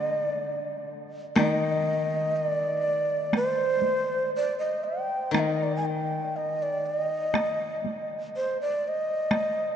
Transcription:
0.00 1.85 D3 soft
0.00 0.05 D5 medium
0.05 0.20 D#5 medium
0.20 0.90 D5 medium
1.36 4.32 D#3 medium
1.36 2.38 D#5 medium
1.36 taiko rim medium
1.36 taiko high medium
2.36 3.34 D5 medium
3.33 4.31 C5 medium
3.33 taiko rim soft
3.33 taiko high soft
3.83 taiko high soft
4.36 4.58 D5 medium
4.59 4.86 D#5 medium
4.84 5.34 G5 medium
5.31 8.32 D#3 soft
5.31 5.40 G5 medium
5.31 taiko rim soft
5.31 taiko high soft
5.39 5.65 D#5 medium
5.63 5.76 D5 medium
5.76 5.87 G#5 medium
5.86 6.38 G5 medium
6.36 6.64 D#5 medium
6.62 6.88 D5 medium
6.86 8.08 D#5 medium
7.34 taiko rim soft
7.34 taiko high medium
7.84 taiko high soft
8.36 8.58 C5 medium
8.61 8.90 D5 medium
8.88 9.76 D#5 medium
9.31 taiko rim soft
9.31 taiko high soft

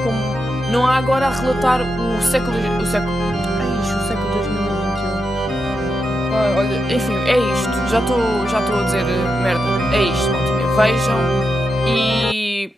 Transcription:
0.00 1.12 C2 medium
0.00 1.13 C3 medium
0.08 0.20 G3 medium
0.08 0.32 G5 medium
0.22 0.34 C4 medium
0.35 0.46 A#3 medium
0.35 0.59 D#4 medium
0.49 0.61 C4 medium
0.62 0.86 G5 medium
0.89 1.12 C5 medium
1.03 1.14 C4 medium
1.16 3.29 F1 medium
1.16 3.29 F2 medium
1.16 1.41 F5 medium
1.29 1.42 G#3 medium
1.43 1.55 G3 medium
1.43 1.67 G#4 medium
1.57 1.69 G#3 medium
1.70 1.95 F5 medium
1.97 2.22 C5 medium
2.10 2.23 G#3 medium
2.24 2.36 C3 medium
2.24 2.49 F5 medium
2.38 2.50 G#3 medium
2.51 2.63 G3 medium
2.51 2.76 G#4 medium
2.65 2.77 G#3 medium
2.79 3.03 F5 medium
3.06 3.29 C5 medium
3.20 3.31 G#3 medium
3.33 5.44 G1 medium
3.33 5.44 G2 medium
3.33 3.57 F5 loud
3.47 3.59 G3 medium
3.61 3.72 F3 medium
3.61 3.85 G4 medium
3.75 3.86 G3 medium
3.88 4.12 F5 medium
4.16 4.39 B4 medium
4.30 4.41 G3 medium
4.42 4.54 D3 medium
4.42 4.66 F5 medium
4.56 4.67 G3 medium
4.69 4.80 F3 medium
4.69 4.92 G4 medium
4.83 4.94 G3 medium
4.95 5.19 F5 medium
5.23 5.45 B4 medium
5.36 5.47 G3 medium
5.49 7.59 C2 medium
5.49 7.59 C3 medium
5.49 5.73 D#5 loud
5.63 5.75 G3 medium
5.77 5.87 F3 medium
5.77 6.00 G4 medium
5.89 6.01 G3 medium
6.03 6.26 D#5 medium
6.30 6.54 C5 medium
6.43 6.55 G3 medium
6.56 6.68 C4 medium
6.56 6.80 D#5 medium
6.69 6.81 G3 medium
6.83 6.94 F3 medium
6.83 7.06 G4 medium
6.96 7.08 G3 medium
7.09 7.33 D#5 medium
7.37 7.59 C5 medium
7.50 7.61 G3 medium
7.64 8.69 B1 medium
7.64 8.69 B2 medium
7.64 7.87 F5 loud
7.77 7.89 G3 medium
7.90 8.02 F3 medium
7.90 8.14 G4 medium
8.04 8.16 G3 medium
8.18 8.42 F5 medium
8.45 8.69 D5 medium
8.57 8.69 G3 medium
8.71 9.76 B1 medium
8.71 9.76 B2 medium
8.71 8.95 F5 medium
8.84 8.96 F3 medium
8.98 9.10 D#3 medium
8.98 9.22 G4 medium
9.12 9.24 G3 medium
9.25 9.49 F5 medium
9.52 9.75 D5 medium
9.65 9.77 G3 medium
9.79 11.92 C2 loud
9.79 11.92 C3 loud
9.79 10.03 D#5 loud
9.93 10.05 G3 medium
10.06 10.18 F3 medium
10.06 10.31 G4 medium
10.19 10.31 G3 medium
10.33 10.57 D#5 medium
10.60 10.84 C5 medium
10.73 10.86 G3 medium
10.86 10.99 C4 medium
10.86 11.11 D#5 medium
11.00 11.13 G3 medium
11.14 11.26 F3 medium
11.14 11.39 G4 medium
11.28 11.40 G3 medium
11.41 11.65 D#5 medium
11.69 11.92 C5 medium
11.83 11.94 G3 medium
11.96 12.32 C2 loud
11.96 12.32 C3 medium
11.96 12.20 E5 loud
12.09 12.22 A#3 medium
12.22 12.32 G#3 medium
12.22 12.32 A#4 medium

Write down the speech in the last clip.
como. Não há agora a relatar o século. O século. É isto, o século 2021. Pá, olha, enfim, é isto. Já estou já a dizer uh, merda. É isto, maltinha. Vejam e,